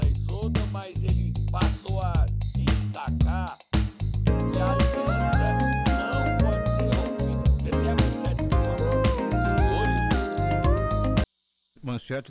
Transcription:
0.02 G#1, kick, closed hi-hat, tambourine
0.15 closed hi-hat
0.29 closed hi-hat, tambourine
0.42 D#2, closed hi-hat
0.55 G#2, kick, snare, clap, closed hi-hat, tambourine
0.82 closed hi-hat, tambourine
0.95 G#1, closed hi-hat
1.08 A#1, kick, closed hi-hat, tambourine
1.35 G#1, closed hi-hat, tambourine
1.48 closed hi-hat
1.61 G#2, kick, snare, clap, closed hi-hat, tambourine
1.88 G#1, closed hi-hat, tambourine
2.02 G1, closed hi-hat
2.15 G#1, kick, closed hi-hat
2.28 closed hi-hat
2.41 closed hi-hat, tambourine
2.55 C2, closed hi-hat
2.67 G#2, kick, snare, clap, closed hi-hat, tambourine
2.81 closed hi-hat
2.94 closed hi-hat, tambourine
3.07 D#2, closed hi-hat
3.21 D#2, kick, closed hi-hat, tambourine
3.34 closed hi-hat
3.47 closed hi-hat, tambourine
3.60 closed hi-hat
3.73 G#2, kick, snare, clap, closed hi-hat, tambourine
3.88 closed hi-hat
4.00 G#1, closed hi-hat, tambourine
4.14 G#1, closed hi-hat
4.27 A#1 G#3 A#3 C#4 D#4 G#4 C5, kick, closed hi-hat
4.40 closed hi-hat
4.53 A#1 C#5, muted clean electric guitar stroke, closed hi-hat, tambourine
4.67 C4, closed hi-hat
4.80 muted clean electric guitar stroke, kick, snare, clap, closed hi-hat, tambourine
4.93 A#3 C4 C#4 D#4 G#4 C#5, closed hi-hat
5.06 C2 C#4 F5, closed hi-hat, tambourine
5.20 A#3 C#4 D#4 G#4 C5, closed hi-hat
5.33 A#1 G#5, kick, closed hi-hat, tambourine
5.46 closed hi-hat
5.59 C2 C4 G#5, closed hi-hat, tambourine
5.73 closed hi-hat
5.86 A#3 C4 D#4 G#4 C5 F5, kick, snare, clap, closed hi-hat, tambourine
5.92 C#4
6.00 closed hi-hat
6.12 G#1 F5, muted clean electric guitar stroke, closed hi-hat, tambourine
6.26 D#4, closed hi-hat
6.39 A#1 A#3 D#5, kick, closed hi-hat
6.53 closed hi-hat
6.66 A#1, muted clean electric guitar stroke, closed hi-hat, tambourine
6.79 C4, closed hi-hat
6.92 A#3 C4 D#4 G#4 C5, muted clean electric guitar stroke, kick, snare, clap, closed hi-hat, tambourine
6.99 C#4
7.06 C4, closed hi-hat
7.19 C2 C#4, closed hi-hat, tambourine
7.33 closed hi-hat
7.46 C#2, kick, closed hi-hat, tambourine
7.59 closed hi-hat
7.72 D#2 A#3 C4 C#4 D#4 G#4 C5, closed hi-hat, tambourine
7.85 closed hi-hat
7.98 A#2 C4, kick, snare, clap, closed hi-hat, tambourine
8.13 closed hi-hat
8.25 A#1, muted clean electric guitar stroke, closed hi-hat, tambourine
8.39 G1 D#4, closed hi-hat
8.52 G#1 F3 G#3 D#4 F4 G4 C5, kick, closed hi-hat, tambourine
8.64 closed hi-hat
8.78 G#1 C5, muted clean electric guitar stroke, closed hi-hat, tambourine
8.91 C4, closed hi-hat
9.05 muted clean electric guitar stroke, kick, snare, clap, closed hi-hat, tambourine
9.18 G#3 C4 D#4 F4 G4 C5, closed hi-hat
9.31 A#1 D#4 F5, closed hi-hat, tambourine
9.44 G#3 D#4 F4 G4 C5, closed hi-hat
9.58 G#1 G#5, kick, closed hi-hat, tambourine
9.71 closed hi-hat
9.85 A#1 C4 G#5, closed hi-hat
9.97 closed hi-hat
10.11 G#3 C4 D#4 F4 G4 C5 F5, kick, snare, clap, closed hi-hat, tambourine
10.25 closed hi-hat
10.37 G1 F5, muted clean electric guitar stroke, closed hi-hat, tambourine
10.51 D#4, closed hi-hat
10.64 G#1 F4 D#5, kick, closed hi-hat
10.77 closed hi-hat
10.91 G#1, muted clean electric guitar stroke, closed hi-hat, tambourine
11.04 C4, closed hi-hat
11.17 G#3 D#4 F4 G4 C5, muted clean electric guitar stroke, kick, snare, clap, closed hi-hat, tambourine

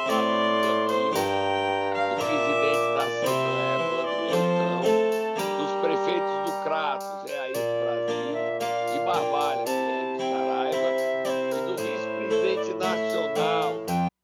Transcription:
Already playing: E5
0.06 C4 E4 A4 D5 C6, tambourine
0.10 A2
0.63 tambourine
0.89 C5, tambourine
1.12 G2 D4 G4 A#4 G5, tambourine
1.16 A#5
1.94 F5
2.17 A#2 D4 F4 A#4 E5 D6, tambourine
2.21 A#2
2.74 tambourine
3.00 D5, tambourine
3.22 C4 E4 G4, tambourine
3.26 C3 E5 C6
3.79 E3
4.06 D5
4.29 F3 C4 F4 A4 A5
4.33 C5, tambourine
4.82 A3 C4 F4 A4 A5, tambourine
5.12 tambourine
5.36 G3 A#3 D4 G4 A#5, tambourine
6.47 tambourine
7.00 tambourine
7.27 C5, tambourine
7.54 A#2 F4 D5, tambourine
8.08 A#3 D4 F4
8.34 E5
8.60 A#3 D4 F4 F5, tambourine
8.87 tambourine
9.13 A#3 D4 F4 G5, tambourine
9.41 tambourine
9.66 C3 E4 A5, tambourine
10.19 C4 E4 G5
10.72 C4 E4 E5, tambourine
10.98 tambourine
11.25 C4 E4 D5, tambourine
11.30 C5
11.51 A#4, tambourine
11.77 A2 E4 C5, tambourine
12.30 A3 E4 A4
12.56 D5
12.83 A3 E4 A4 E5, tambourine
13.10 tambourine
13.35 E3 A3 A4 G5, tambourine
13.40 F5
13.62 tambourine
13.87 F2 F4 G5, tambourine

